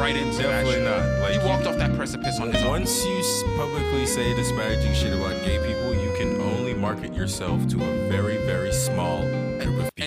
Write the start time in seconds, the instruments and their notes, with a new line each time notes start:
Already playing: string section D#3 A#3 F5, soprano saxophone A#4
0.04 upright bass A#1, tine electric piano A#3 D4 D#4 G4
0.23 muted clean electric guitar stroke
0.36 clean electric guitar D#3 A#3 D4 F4, soprano saxophone C5
0.53 upright bass C2, muted clean electric guitar stroke
0.84 muted upright bass stroke, muted clean electric guitar stroke
0.98 upright bass C2, soprano saxophone D5
1.14 muted clean electric guitar stroke
1.28 upright bass C2, muted clean electric guitar stroke
1.45 clean electric guitar D#3 A#3 D4 F4
1.58 tine electric piano A#3 D4 D#4 F4, muted clean electric guitar stroke
1.77 upright bass C2
1.90 clean electric guitar D#3 A#3 D4 F4
2.07 muted clean electric guitar stroke, muted upright bass stroke
2.21 upright bass C2, soprano saxophone F5, muted clean electric guitar stroke
2.38 clean electric guitar A#3 D4 F4, muted upright bass stroke
2.51 upright bass G#1, string section C#3 F#4, tine electric piano G#3 B3 C#4 F#4, clean electric guitar B3 C#4 F#4 A#4, soprano saxophone D#5
2.68 muted clean electric guitar stroke
2.82 clean electric guitar B3 C#4 F#4 A#4, soprano saxophone B4
2.99 upright bass G#2, muted clean electric guitar stroke
3.30 muted clean electric guitar stroke
3.46 upright bass G#2, soprano saxophone A#4
3.61 muted clean electric guitar stroke
3.76 upright bass D#2, soprano saxophone G#4, muted clean electric guitar stroke
3.92 clean electric guitar B3 C#4 F#4 A#4
4.07 tine electric piano G#3 B3 C#4 F#4, soprano saxophone B4, muted clean electric guitar stroke
4.25 upright bass B1
4.38 clean electric guitar B3 C#4 F#4 A#4
4.56 muted clean electric guitar stroke
4.69 upright bass C#2, soprano saxophone C#5, muted clean electric guitar stroke
4.86 clean electric guitar C#4 F#4 A#4
4.99 upright bass D#2, string section D#3 G#3 F4, tine electric piano F#3 G#3 C#4 F4, clean electric guitar F#3 C#4 F4 G#4
5.16 muted clean electric guitar stroke
5.31 clean electric guitar F#3 C#4 F4 G#4
5.47 upright bass D#2, soprano saxophone C5, muted clean electric guitar stroke
5.78 muted clean electric guitar stroke, muted upright bass stroke
5.92 upright bass F2, soprano saxophone B4
6.09 muted clean electric guitar stroke
6.22 upright bass G2, string section D#3 G3, tine electric piano A#3 B3 D#4 F4, muted clean electric guitar stroke
6.40 clean electric guitar F3 B3 D#4 A#4
6.53 tine electric piano G3 B3 D#4 G4, muted clean electric guitar stroke
6.71 upright bass G2
6.86 clean electric guitar F3 B3 D#4 A#4, tine electric piano G5
7.01 tine electric piano D#5, muted upright bass stroke, muted clean electric guitar stroke
7.16 upright bass G2, tine electric piano C#5, muted clean electric guitar stroke
7.33 clean electric guitar B3 D#4 A#4, muted upright bass stroke
7.46 upright bass C2, string section D3 A#3 C4 F4, clean electric guitar F3 A#3 D4 G4, tine electric piano G3 A#3 D4 F4
7.64 muted clean electric guitar stroke
7.78 clean electric guitar F3 A#3 D4 G4, soprano saxophone C5
7.94 upright bass G2, muted clean electric guitar stroke
8.11 soprano saxophone C5
8.25 muted clean electric guitar stroke
8.40 upright bass C2
8.56 muted clean electric guitar stroke
8.70 upright bass C3, muted clean electric guitar stroke
8.87 clean electric guitar F3 A#3 D4 G4
9.00 tine electric piano G3 A#3 D4 G4, soprano saxophone C5, muted clean electric guitar stroke
9.18 upright bass C3, soprano saxophone C5
9.33 clean electric guitar F3 A#3 D4 G4
9.49 muted upright bass stroke, muted clean electric guitar stroke
9.63 upright bass C3, soprano saxophone C5, muted clean electric guitar stroke
9.80 clean electric guitar A#3 D4 G4, muted upright bass stroke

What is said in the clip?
right into definitely not. Like he you- walked off that precipice on his own. Once you publicly say disparaging shit about gay people, you can only market yourself to a very, very small group of people.